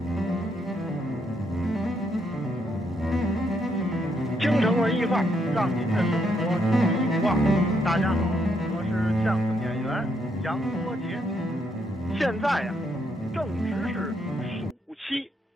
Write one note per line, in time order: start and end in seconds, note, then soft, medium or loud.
0.02 0.15 F2 medium
0.17 0.29 G3 medium
0.29 0.41 F3 medium
0.42 0.53 A3 medium
0.54 0.65 F3 medium
0.65 0.76 G3 medium
0.76 0.88 E3 medium
0.88 1.00 D3 medium
1.00 1.12 C3 medium
1.13 1.24 B2 soft
1.26 1.37 A2 medium
1.37 1.48 G2 medium
1.50 1.61 F2 medium
1.64 1.74 A3 medium
1.75 1.85 G3 medium
1.86 1.97 B3 medium
1.98 2.09 G3 medium
2.10 2.21 A3 medium
2.21 2.32 F3 medium
2.33 2.44 D3 medium
2.45 2.57 B2 medium
2.59 2.70 A2 medium
2.71 2.83 G2 medium
2.84 2.96 F2 medium
2.98 3.09 E2 medium
3.12 3.23 B3 medium
3.24 3.35 G3 medium
3.37 3.47 C4 medium
3.49 3.59 G3 medium
3.61 3.70 B3 medium
3.71 3.81 G3 medium
3.81 3.92 F3 medium
3.92 4.04 E3 medium
4.04 4.16 D3 medium
4.15 4.27 C3 medium
4.28 4.39 B2 medium
4.39 4.50 A2 loud
4.52 4.63 B3 medium
4.63 4.74 E3 medium
4.72 4.85 C4 medium
4.85 4.97 E3 medium
4.98 5.10 B3 medium
5.09 5.21 G3 medium
5.20 5.33 F3 medium
5.33 5.46 E3 medium
5.46 5.59 D3 medium
5.59 5.72 C3 medium
5.73 5.85 B2 medium
5.85 5.98 A2 loud
5.99 6.11 F3 medium
6.12 6.24 E3 medium
6.24 6.35 G#3 medium
6.37 6.48 E3 medium
6.48 6.60 F3 medium
6.59 6.72 A2 loud
6.73 6.85 B3 medium
6.85 6.97 E3 medium
6.97 7.09 C4 medium
7.08 7.21 E3 medium
7.22 7.34 B3 medium
7.32 7.44 D2 loud
7.46 7.58 G3 medium
7.56 7.69 F3 medium
7.69 7.82 A3 medium
7.83 7.95 F3 medium
7.94 8.06 G3 medium
8.05 8.18 E2 medium
8.20 8.32 F3 medium
8.32 8.45 E3 medium
8.45 8.58 G#3 medium
8.58 8.71 E3 medium
8.72 8.85 F3 medium
8.84 9.60 A2 medium
9.61 9.75 B2 medium
9.74 9.88 C3 medium
9.87 10.03 D3 medium
10.04 10.19 C3 medium
10.19 10.33 B2 medium
10.33 10.47 G2 medium
10.48 10.61 C3 medium
10.63 10.75 B3 medium
10.75 10.87 E3 medium
10.87 11.00 C4 soft
11.01 11.12 E3 soft
11.12 11.24 B3 medium
11.24 11.36 G3 medium
11.37 11.49 E3 medium
11.49 11.61 C3 soft
11.60 11.73 B2 soft
11.74 11.85 A2 medium
11.87 11.98 G2 soft
11.98 12.09 F2 medium
12.10 12.21 G3 medium
12.21 12.33 F3 medium
12.33 12.45 A3 medium
12.48 12.58 F3 medium
12.59 12.69 G3 medium
12.69 12.80 E3 medium
12.84 12.94 D3 soft
12.96 13.06 C3 soft
13.08 13.19 B2 soft
13.19 13.30 A2 medium
13.33 13.43 G2 soft
13.45 13.56 F2 medium
13.59 13.69 A3 medium
13.71 13.81 G3 medium
13.84 13.94 B3 medium
13.96 14.05 G3 medium
14.07 14.16 A3 medium
14.16 14.27 F3 medium
14.28 14.38 D3 medium
14.38 14.50 B2 medium
14.51 14.62 A2 soft
14.63 14.71 G2 medium